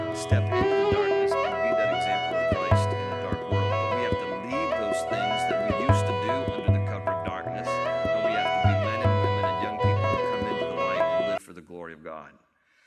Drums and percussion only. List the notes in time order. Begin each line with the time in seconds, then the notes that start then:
0.12 tabla te
0.31 tabla tin, tabla ge
0.52 tabla na
0.61 tabla ke
0.71 tabla na
0.92 tabla ke
1.11 tabla tin
1.31 tabla na
1.52 tabla na
1.72 tabla te
1.92 tabla tin
2.12 tabla na
2.31 tabla te
2.41 tabla te
2.52 tabla ke
2.62 tabla te
2.71 tabla na, tabla ge
2.92 tabla te
3.12 tabla na
3.32 tabla ke
3.42 tabla te
3.51 tabla tin, tabla ge
3.72 tabla na
3.91 tabla na
4.12 tabla ke
4.32 tabla tin
4.52 tabla na
4.72 tabla na
4.92 tabla te
5.11 tabla tin
5.31 tabla na
5.50 tabla te
5.60 tabla te
5.70 tabla ke
5.80 tabla te
5.89 tabla na, tabla ge
6.10 tabla te
6.29 tabla na
6.48 tabla ke
6.58 tabla te
6.68 tabla tin, tabla ge
6.88 tabla na
7.07 tabla na
7.27 tabla ke
7.47 tabla tin
7.67 tabla na
7.86 tabla na
8.05 tabla ke
8.15 tabla te
8.25 tabla tin
8.45 tabla na
8.64 tabla na, tabla ge
8.84 tabla te
9.05 tabla na, tabla ge
9.24 tabla te
9.43 tabla na
9.63 tabla te
9.84 tabla tin, tabla ge
10.04 tabla na
10.14 tabla ke
10.24 tabla te
10.33 tabla te
10.42 tabla ke
10.51 tabla te
10.62 tabla tin
10.81 tabla na
11.00 tabla na
11.20 tabla te